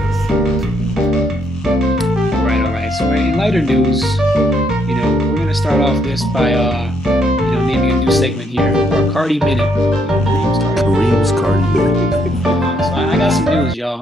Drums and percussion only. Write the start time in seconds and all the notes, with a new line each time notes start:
0.29 high conga, high timbale, short guiro
0.46 high timbale, short guiro
0.63 high timbale, long guiro
0.80 high conga
0.97 high conga, high timbale, short guiro
1.13 high timbale, short guiro
1.30 high timbale, long guiro
1.65 high conga, high timbale, short guiro
1.81 high timbale, short guiro
1.98 high timbale, long guiro
2.32 high conga, high timbale, low timbale, short guiro
2.49 high timbale, short guiro
2.66 high timbale, long guiro
3.00 high conga, high timbale, short guiro
3.17 high timbale, short guiro
3.33 high timbale, long guiro
3.51 high conga
3.67 high conga, high timbale, short guiro
3.84 high timbale, short guiro
4.01 high timbale, long guiro
4.35 high conga, high timbale, short guiro
4.52 high timbale, short guiro
4.69 high timbale, long guiro
5.03 high conga, high timbale, low timbale, short guiro
5.20 high timbale, short guiro
5.37 high timbale, long guiro
5.70 high conga, high timbale, short guiro
5.87 high timbale, short guiro
6.04 high timbale, long guiro
6.21 high conga
6.37 high conga, high timbale, short guiro
6.54 high timbale, short guiro
6.71 high timbale, long guiro
7.05 high conga, high timbale, short guiro
7.22 high timbale, short guiro
7.39 high timbale, long guiro
7.73 high conga, high timbale, low timbale, short guiro
7.90 high timbale, short guiro
8.07 low conga, high timbale, long guiro
8.58 low conga, high timbale, long guiro
8.74 low conga, high timbale, long guiro
8.91 low conga, high timbale, long guiro
9.42 cowbell, low conga, long guiro
9.76 high conga, short guiro
9.92 short guiro
10.09 cowbell, low conga, long guiro
10.26 high conga
10.43 high conga, short guiro
10.60 short guiro
10.76 cowbell, low conga, long guiro
11.11 high conga, short guiro
11.27 short guiro
11.44 cowbell, low conga, long guiro
11.78 high conga, low conga, short guiro
11.94 short guiro
12.11 cowbell, low conga, long guiro
12.45 high conga, short guiro
12.62 short guiro
12.79 cowbell, low conga, long guiro
12.96 high conga
13.12 high conga, low conga, low timbale, short guiro
13.30 short guiro
13.46 cowbell, low conga, long guiro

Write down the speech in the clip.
All right, all right. So in lighter news, you know, we're gonna start off this by uh, you know, naming a new segment here, our Cardi Minute you know, Reams Cardi. Reams Cardi minute. uh-huh. So I, I, got some news, y'all.